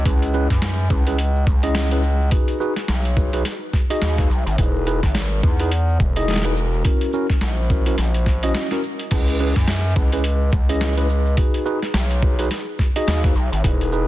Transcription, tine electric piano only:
0.06 C#4 E4 G#4 B4
0.34 C#4 E4 G#4 B4
0.90 C#4 E4 G#4 B4
1.07 C#4 E4 G#4 B4
1.63 C#4 E4 G#4 D#5
1.92 C#4 E4 G#4 B4
2.32 D#4 F#4 G#4 B4
2.60 D#4 F#4 G#4 B4
3.17 D#4 F#4 G#4 B4
3.33 D#4 F#4 G#4 B4
3.90 D#4 F#4 G#4 D#5
4.19 D#4 F#4 G#4 B4
4.59 D#4 E4 G#4 B4
4.87 D#4 E4 G#4 B4
5.43 D#4 E4 G#4 B4
5.60 D#4 E4 G#4 B4
6.17 D#4 E4 G#4 D#5
6.45 D#4 E4 G#4 B4
6.85 C#4 E4 F#4 A#4
7.13 C#4 E4 F#4 A#4
7.70 C#4 E4 F#4 A#4
7.86 C#4 E4 F#4 A#4
8.43 C#4 E4 F#4 D#5
8.72 C#4 E4 F#4 A#4
9.12 C#4 E4 G#4 B4
9.40 C#4 E4 G#4 B4
9.96 C#4 E4 G#4 B4
10.13 C#4 E4 G#4 B4
10.69 C#4 E4 G#4 D#5
10.97 C#4 E4 G#4 B4
11.38 D#4 F#4 G#4 B4
11.66 D#4 F#4 G#4 B4
12.23 D#4 F#4 G#4 B4
12.39 D#4 F#4 G#4 B4
12.96 D#4 F#4 G#4 D#5
13.24 D#4 F#4 G#4 B4
13.64 D#4 E4 G#4 B4
13.92 D#4 E4 G#4 B4

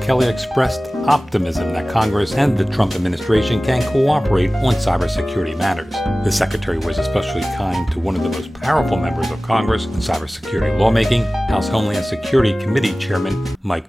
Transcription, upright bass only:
Already playing: G#1
0.50 muted upright bass stroke
0.65 D#2
1.55 D#2
2.30 A#1
2.45 G#1
2.91 D2
3.35 C#2
4.10 G#2
4.25 G#1
5.16 D2
6.06 G1
6.97 C2
7.71 A#1
7.87 D#2
8.78 A#1
9.53 muted upright bass stroke
9.68 D#2
10.58 G#1
11.48 D#2
12.39 G2
13.29 C2

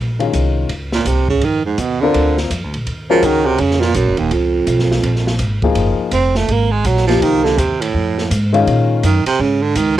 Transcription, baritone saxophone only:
0.93 A#2
1.07 C3
1.29 C#3
1.44 D#3
1.65 G#2
1.79 B2
2.01 D3
3.10 F3
3.24 D#3
3.45 C3
3.60 C#3
3.80 A#2
3.95 F#2
4.19 D#2
4.33 F2
6.13 C4
6.36 A3
6.51 A#3
6.71 G#3
6.86 F#3
7.07 F3
7.22 D#3
7.44 D3
7.58 C3
7.81 A2
9.05 D#3
9.26 C3
9.41 C#3
9.62 D3
9.76 D#3

